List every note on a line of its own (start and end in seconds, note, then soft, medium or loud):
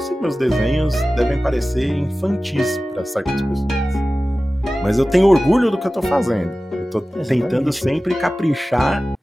0.00 0.22 C#4 medium
0.00 0.22 F#4 medium
0.00 0.46 F#4 medium
0.00 0.22 G#4 medium
0.00 0.21 A#4 medium
0.00 0.46 C#5 medium
0.22 0.50 C#4 soft
0.22 0.50 F#4 medium
0.22 0.49 A#4 medium
0.49 1.87 B1 medium
0.49 0.91 D#4 medium
0.49 0.91 F#4 medium
0.49 0.89 F#4 medium
0.49 0.90 A#4 medium
0.49 0.91 B4 medium
0.49 0.93 D#5 loud
0.92 1.18 D#4 soft
0.92 1.19 F#4 medium
0.92 1.18 G#4 medium
0.92 1.19 A#4 medium
0.92 1.21 F5 loud
1.19 1.60 D#4 medium
1.19 1.60 F#4 medium
1.19 1.59 A#4 medium
1.19 2.26 A#4 medium
1.19 1.32 F5 medium
1.32 2.26 F#5 medium
1.60 1.88 D#4 soft
1.60 1.88 F#4 soft
1.60 1.88 A#4 medium
1.87 2.77 F#2 medium
1.87 2.29 D#4 medium
1.87 2.29 F#4 medium
1.87 2.28 A#4 medium
2.29 2.55 D#4 soft
2.29 2.56 F#4 medium
2.29 2.56 A#4 medium
2.56 2.98 D#4 medium
2.56 2.97 F#4 medium
2.56 3.23 F#4 medium
2.56 2.96 A#4 medium
2.56 2.98 B4 medium
2.56 3.29 D#5 medium
2.97 3.25 D#4 soft
2.97 3.26 F#4 soft
2.97 3.25 A#4 soft
3.25 4.64 C#2 loud
3.25 3.67 C#4 medium
3.25 3.68 F4 medium
3.25 3.67 G#4 medium
3.25 3.68 B4 medium
3.25 3.38 B4 medium
3.25 3.39 G#5 loud
3.69 3.93 C#4 soft
3.69 4.61 A#4 medium
3.69 4.66 F#5 loud
3.94 4.36 C#4 medium
3.94 4.36 G#4 medium
4.38 4.63 C#4 soft
4.63 5.54 G#1 loud
4.63 5.05 C#4 medium
4.63 5.05 F4 medium
4.63 5.05 G#4 medium
4.63 5.30 G#4 medium
4.63 5.04 B4 medium
4.63 5.36 F5 medium
5.05 5.32 C#4 soft
5.05 5.32 F4 soft
5.05 5.33 B4 soft
5.32 5.74 C#4 medium
5.32 5.74 F4 medium
5.32 5.74 G#4 medium
5.32 5.73 B4 medium
5.32 5.99 B4 medium
5.32 6.04 G#5 loud
5.74 6.02 C#4 soft
5.74 6.01 F4 soft
5.74 6.02 B4 soft
6.01 7.40 F#2 medium
6.01 6.42 F#4 medium
6.01 6.43 A#4 medium
6.01 8.06 A#4 medium
6.01 6.41 C#5 medium
6.01 8.06 F#5 medium
6.42 6.70 F#4 soft
6.42 6.71 C#5 medium
6.71 7.13 F#4 medium
6.71 7.12 A#4 medium
6.71 7.12 C#5 medium
7.13 7.39 F#4 medium
7.13 7.40 C#5 medium
7.39 8.30 C#2 medium
7.39 7.81 F#4 medium
7.39 7.81 A#4 medium
7.39 7.80 C#5 medium
7.81 8.10 F#4 soft
7.81 8.09 C#5 medium
8.10 8.51 F4 medium
8.10 8.75 F4 medium
8.10 8.51 A#4 medium
8.10 8.58 C#5 medium
8.10 8.49 C#5 medium
8.50 8.78 F4 soft
8.50 8.77 C#5 soft
8.58 8.75 B4 medium
8.78 9.15 C#2 loud
8.78 9.15 C#4 medium
8.78 9.15 F4 medium
8.78 9.15 G#4 medium
8.78 9.15 B4 medium
8.78 9.15 G#5 loud